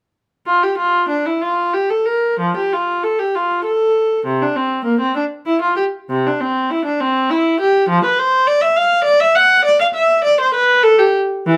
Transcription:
0.46 F4
0.63 G4
0.78 F4
1.09 D4
1.26 E4
1.41 F4
1.74 G4
1.89 A4
2.05 A#4
2.40 F3
2.57 G4
2.72 F4
3.03 A4
3.19 G4
3.35 F4
3.65 A4
4.26 C3
4.41 D4
4.56 C4
4.85 A#3
5.00 C4
5.16 D4
5.46 E4
5.62 F4
5.76 G4
6.10 C3
6.27 D4
6.40 C4
6.70 E4
6.85 D4
7.00 C4
7.30 E4
7.60 G4
7.89 F3
8.04 B4
8.19 C5
8.47 D5
8.61 E5
8.76 F5
9.04 D5
9.20 E5
9.35 F#5
9.65 D5
9.80 F5
9.94 E5
10.24 D5
10.41 C5
10.54 B4
10.83 A4
10.98 G4
11.46 E3

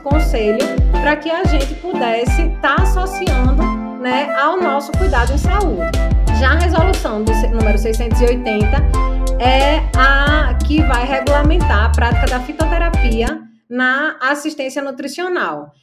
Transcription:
0.11 E3 G3 C4 E4 F5, kick
0.45 E5
0.60 E3 G3 C4 E4 E5, snare
0.78 kick
0.93 F3 A3 D4 F4 A5
1.44 F3 A3 D4 F4 F5, kick
1.60 snare
1.93 F3 A3 D4 F4 A5
2.27 G3 B3 D4 G4 G5, kick
2.78 G3 B3 D4 G4 A5, kick
3.11 G5
3.26 G3 B3 D4 G4 G5, kick, snare
3.44 kick
3.60 A3 C4 F4 A4 C6
4.11 A3 C4 F4 A4 A5
4.27 E5
4.60 A3 C4 F4 A4 F5
4.93 C2 G3 C4 E4 G4 E5, kick, closed hi-hat, crash, impact
5.27 closed hi-hat
5.44 C2 G3 C4 E4 G4 F5, kick
5.61 closed hi-hat
5.78 E5
5.93 G1 G3 C4 E4 G4 E5, snare, closed hi-hat
6.11 kick
6.27 D2 A3 D4 F4 A4 A5, closed hi-hat
6.60 closed hi-hat
6.78 D2 A3 D4 F4 A4 F5, kick
6.93 snare, closed hi-hat
7.27 F1 A3 D4 F4 A4 A5, closed hi-hat
7.60 G1 B3 D4 G4 B4 G5, kick, closed hi-hat
7.94 closed hi-hat
8.11 G1 B3 D4 G4 B4 A5, kick
8.27 closed hi-hat
8.45 G5
8.60 D2 B3 D4 G4 B4 G5, kick, closed hi-hat
8.78 kick
8.93 F1 C4 F4 A4 C5 C6, closed hi-hat
9.27 closed hi-hat
9.44 G1 C4 F4 A4 C5 A5
9.60 E5, snare, closed hi-hat
9.93 F1 C4 F4 A4 C5 F5, closed hi-hat
10.27 C2 C4 E4 G4 C5 E5, kick, closed hi-hat, high bongo
10.60 closed hi-hat, high bongo
10.78 C2 C4 E4 G4 C5 F5, kick, high bongo
10.94 closed hi-hat
11.11 E5, high bongo
11.27 G1 C4 E4 G4 C5 E5, snare, closed hi-hat, high bongo
11.45 kick
11.60 D2 D4 F4 A4 D5 A5, closed hi-hat, high bongo
11.94 closed hi-hat
12.11 D2 D4 F4 A4 D5 F5, kick
12.27 snare, closed hi-hat
12.60 F1 D4 F4 A4 D5 A5, closed hi-hat, low bongo
12.93 G1 D4 G4 B4 D5 G5, kick, closed hi-hat, high bongo
13.11 closed hi-hat, high bongo

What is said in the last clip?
conselho para que a gente pudesse estar tá associando né, ao nosso cuidado em saúde. Já a resolução de número 680 é a que vai regulamentar a prática da fitoterapia na assistência nutricional.